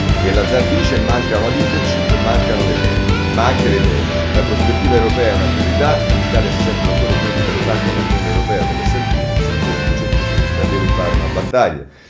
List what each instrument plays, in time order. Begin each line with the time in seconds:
Already playing: lead electric guitar E5
0.08 picked electric bass F1, distorted electric guitar F2 C3 F3, lead electric guitar F5, kick, crash
0.34 picked electric bass F1, kick, ride
0.45 lead electric guitar D5
0.58 picked electric bass F1, snare, ride
0.78 lead electric guitar C5
0.84 picked electric bass F1, kick, ride
0.97 kick
1.09 picked electric bass F1, lead electric guitar C5, kick, ride
1.33 picked electric bass F1, distorted electric guitar F2 C3 F3, ride
1.58 picked electric bass F1, distorted electric guitar F2 C3 F3, snare, ride
1.85 picked electric bass F2, lead electric guitar D5, ride
2.08 picked electric bass G1, distorted electric guitar G2 D3 G3, lead electric guitar E5, kick, ride
2.34 picked electric bass G1, kick, ride
2.43 lead electric guitar D5
2.60 picked electric bass G1, snare, ride
2.75 lead electric guitar B4
2.84 picked electric bass G1, kick, ride
2.97 kick
3.08 picked electric bass F2, lead electric guitar B4, kick, ride
3.33 picked electric bass F1, distorted electric guitar G2 D3 G3, ride
3.58 picked electric bass D#2, distorted electric guitar G2 D3 G3, snare, ride
3.83 picked electric bass E1, distorted electric guitar E2 B2 E3, kick, crash
4.09 picked electric bass E1, lead electric guitar D5
4.34 picked electric bass E1, lead electric guitar E5, kick, ride
4.59 picked electric bass E1, lead electric guitar G5, snare, ride
4.85 picked electric bass E1, lead electric guitar G5, kick, ride
4.97 kick
5.09 picked electric bass E1, distorted electric guitar E2 B2 E3, lead electric guitar E5, kick, ride
5.33 picked electric bass E1, distorted electric guitar B2 E3, ride
5.37 distorted electric guitar E2
5.59 picked electric bass E1, snare, ride
5.85 picked electric bass A1, lead electric guitar D5, ride
5.98 snare
6.09 picked electric bass G1, distorted electric guitar G2 D3 G3, lead electric guitar E5, kick, ride
6.34 picked electric bass G1, kick, ride
6.59 picked electric bass G1, snare, ride
6.85 picked electric bass B1, lead electric guitar D5, kick, ride
6.98 kick
7.09 picked electric bass A1, distorted electric guitar A2 E3 A3, lead electric guitar C5, kick, snare
7.24 snare
7.35 picked electric bass G1, snare
7.48 snare
7.61 picked electric bass A1, snare
7.74 snare
7.86 picked electric bass A1, snare
7.98 snare
8.10 picked electric bass A1, distorted electric guitar A2 E3 A3, lead electric guitar G5, kick, crash
8.36 picked electric bass A1, distorted electric guitar A2 E3, kick, open hi-hat
8.60 picked electric bass C2, distorted electric guitar C3 G3 C4, snare, open hi-hat
8.86 picked electric bass A1, distorted electric guitar A2 E3 A3, kick, open hi-hat
9.11 picked electric bass A1, distorted electric guitar A2 E3, lead electric guitar D5, kick, open hi-hat
9.36 picked electric bass D#2, distorted electric guitar D#3 A#3 D#4, lead electric guitar A4, kick, open hi-hat
9.51 lead electric guitar C5
9.62 picked electric bass D2, distorted electric guitar D3 A3 D4, lead electric guitar C5, snare, open hi-hat
9.87 picked electric bass A1, distorted electric guitar A2 E3, kick, open hi-hat
10.13 picked electric bass A1, distorted electric guitar A2 E3 A3, kick, open hi-hat
10.38 picked electric bass E2, distorted electric guitar E3 B3 E4, kick, open hi-hat
10.63 picked electric bass A1, distorted electric guitar A2 E3, snare, open hi-hat
10.89 picked electric bass A1, distorted electric guitar A2 E3 A3, kick, open hi-hat
11.14 picked electric bass C2, distorted electric guitar C3 G3 C4, kick, open hi-hat
11.39 open hi-hat